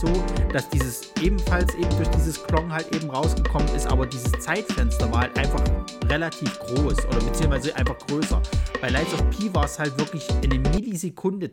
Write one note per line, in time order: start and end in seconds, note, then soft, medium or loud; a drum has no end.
0.00 2.13 G4 medium
0.00 2.14 A4 medium
0.00 10.78 D5 medium
0.00 2.14 A5 medium
0.06 0.35 D1 loud
0.06 0.11 F3 loud
0.06 0.11 G3 medium
0.06 0.11 A#3 medium
0.06 0.11 D4 loud
0.06 snare soft
0.06 closed hi-hat soft
0.14 0.34 F3 medium
0.14 0.34 G3 medium
0.14 0.34 A#3 medium
0.14 0.34 D4 medium
0.14 open hi-hat loud
0.28 closed hi-hat medium
0.36 0.49 G1 loud
0.36 0.44 F3 medium
0.36 0.44 G3 medium
0.36 0.44 A#3 medium
0.36 0.44 D4 medium
0.36 kick loud
0.36 closed hi-hat medium
0.50 cross-stick medium
0.58 open hi-hat loud
0.72 kick loud
0.72 closed hi-hat soft
0.80 cross-stick loud
0.94 closed hi-hat soft
1.03 open hi-hat medium
1.16 snare soft
1.16 closed hi-hat medium
1.25 1.58 G1 medium
1.25 closed hi-hat medium
1.38 open hi-hat medium
1.47 1.55 F3 medium
1.47 1.55 G3 medium
1.47 1.55 A#3 medium
1.47 1.55 D4 medium
1.47 kick loud
1.47 open hi-hat loud
1.60 1.68 C2 loud
1.60 closed hi-hat medium
1.69 cross-stick loud
1.83 1.87 F3 medium
1.83 1.87 G3 medium
1.83 1.87 A#3 medium
1.83 1.87 D4 loud
1.83 kick medium
1.83 snare soft
1.83 closed hi-hat medium
1.91 2.03 G2 medium
1.91 2.11 F3 medium
1.91 2.11 G3 medium
1.91 2.11 A#3 medium
1.91 2.11 D4 medium
1.91 open hi-hat loud
2.05 2.12 G1 medium
2.05 closed hi-hat medium
2.13 2.25 B1 loud
2.13 2.21 A3 medium
2.13 5.66 B3 medium
2.13 2.21 B3 medium
2.13 2.21 D4 medium
2.13 2.21 F#4 medium
2.13 9.18 D5 medium
2.13 9.18 D6 medium
2.13 kick loud
2.13 closed hi-hat medium
2.35 5.66 F#4 medium
2.35 open hi-hat loud
2.49 kick loud
2.57 cross-stick loud
2.79 open hi-hat loud
2.93 snare medium
2.93 closed hi-hat medium
3.01 closed hi-hat medium
3.15 open hi-hat medium
3.23 3.31 A3 medium
3.23 3.31 B3 medium
3.23 3.31 D4 medium
3.23 3.31 F#4 medium
3.23 kick loud
3.23 open hi-hat loud
3.37 3.56 A1 loud
3.37 closed hi-hat medium
3.45 cross-stick loud
3.59 3.88 F#1 loud
3.59 3.64 A3 medium
3.59 3.64 B3 medium
3.59 3.64 D4 medium
3.59 3.64 F#4 loud
3.59 snare soft
3.59 closed hi-hat medium
3.67 3.87 A3 medium
3.67 3.87 B3 medium
3.67 3.87 D4 medium
3.67 3.87 F#4 medium
3.67 open hi-hat loud
3.81 closed hi-hat medium
3.89 4.02 B1 loud
3.89 3.97 A3 medium
3.89 3.97 B3 medium
3.89 3.97 D4 medium
3.89 3.97 F#4 medium
3.89 kick loud
3.89 closed hi-hat medium
4.03 cross-stick medium
4.12 open hi-hat loud
4.25 kick loud
4.25 closed hi-hat soft
4.34 cross-stick loud
4.47 closed hi-hat soft
4.56 open hi-hat loud
4.69 snare medium
4.69 closed hi-hat medium
4.78 5.11 B1 medium
4.78 closed hi-hat medium
4.91 open hi-hat medium
5.00 5.08 A3 medium
5.00 5.08 B3 medium
5.00 5.08 D4 medium
5.00 5.08 F#4 medium
5.00 kick loud
5.00 open hi-hat loud
5.13 5.21 E2 loud
5.13 closed hi-hat medium
5.22 cross-stick loud
5.35 5.40 A3 medium
5.35 5.40 B3 medium
5.35 5.40 D4 medium
5.35 5.40 F#4 loud
5.35 kick medium
5.35 snare soft
5.35 closed hi-hat medium
5.44 5.56 F#1 loud
5.44 5.64 A3 medium
5.44 5.64 B3 medium
5.44 5.64 D4 medium
5.44 5.64 F#4 medium
5.44 open hi-hat loud
5.58 5.65 B1 medium
5.58 closed hi-hat medium
5.66 5.78 G1 loud
5.66 5.74 F3 medium
5.66 5.74 G3 medium
5.66 5.74 A#3 medium
5.66 5.74 D4 medium
5.66 9.19 G4 medium
5.66 kick loud
5.66 closed hi-hat medium
5.88 open hi-hat loud
6.02 kick loud
6.07 9.19 A#5 medium
6.07 cross-stick loud
6.32 open hi-hat loud
6.46 snare medium
6.46 closed hi-hat medium
6.54 closed hi-hat medium
6.68 open hi-hat medium
6.76 6.84 F3 medium
6.76 6.84 G3 medium
6.76 6.84 A#3 medium
6.76 6.84 D4 medium
6.76 kick loud
6.76 open hi-hat loud
6.90 7.09 F1 loud
6.90 closed hi-hat medium
6.98 cross-stick loud
7.12 7.41 D1 loud
7.12 7.17 F3 loud
7.12 7.17 G3 medium
7.12 7.17 A#3 medium
7.12 7.17 D4 loud
7.12 snare soft
7.12 closed hi-hat medium
7.20 7.40 F3 medium
7.20 7.40 G3 medium
7.20 7.40 A#3 medium
7.20 7.40 D4 medium
7.20 open hi-hat loud
7.34 closed hi-hat medium
7.42 7.55 G1 loud
7.42 7.50 F3 medium
7.42 7.50 G3 medium
7.42 7.50 A#3 medium
7.42 7.50 D4 medium
7.42 kick loud
7.42 closed hi-hat medium
7.56 cross-stick medium
7.64 open hi-hat loud
7.78 kick loud
7.78 closed hi-hat soft
7.86 cross-stick loud
8.00 closed hi-hat soft
8.08 snare soft
8.08 open hi-hat loud
8.22 snare medium
8.22 closed hi-hat medium
8.30 8.43 A#1 loud
8.30 closed hi-hat medium
8.30 reverse cymbal medium
8.44 open hi-hat medium
8.53 8.65 D1 medium
8.53 kick loud
8.53 open hi-hat loud
8.66 closed hi-hat medium
8.75 cross-stick loud
8.88 kick medium
8.88 snare soft
8.88 closed hi-hat medium
8.97 9.17 F3 medium
8.97 9.17 G3 medium
8.97 9.17 A#3 medium
8.97 9.17 C4 medium
8.97 open hi-hat loud
9.11 closed hi-hat medium
9.19 9.31 B1 loud
9.19 9.27 A3 medium
9.19 9.27 B3 medium
9.19 10.78 B3 medium
9.19 9.27 D4 medium
9.19 9.27 F#4 medium
9.19 10.78 D5 medium
9.19 10.78 D6 medium
9.19 kick loud
9.19 closed hi-hat medium
9.41 10.78 F#4 medium
9.41 open hi-hat loud
9.55 kick loud
9.63 cross-stick loud
9.85 open hi-hat loud
9.99 snare medium
9.99 closed hi-hat medium
10.07 closed hi-hat medium
10.21 open hi-hat medium
10.29 10.37 A3 medium
10.29 10.37 B3 medium
10.29 10.37 D4 medium
10.29 10.37 F#4 medium
10.29 kick loud
10.29 open hi-hat loud
10.43 10.62 A1 loud
10.43 closed hi-hat medium
10.51 cross-stick loud
10.65 10.78 F#1 loud
10.65 10.70 A3 medium
10.65 10.70 B3 medium
10.65 10.70 D4 medium
10.65 10.70 F#4 loud
10.65 snare soft
10.65 closed hi-hat soft
10.73 10.78 A3 medium
10.73 10.78 B3 medium
10.73 10.78 D4 medium
10.73 10.78 F#4 medium
10.73 open hi-hat loud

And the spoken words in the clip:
so, dass dieses ebenfalls eben durch dieses Klong halt eben rausgekommen ist, aber dieses Zeitfenster war halt einfach relativ groß oder beziehungsweise einfach größer. Bei Lights of P war es halt wirklich eine Millisekunde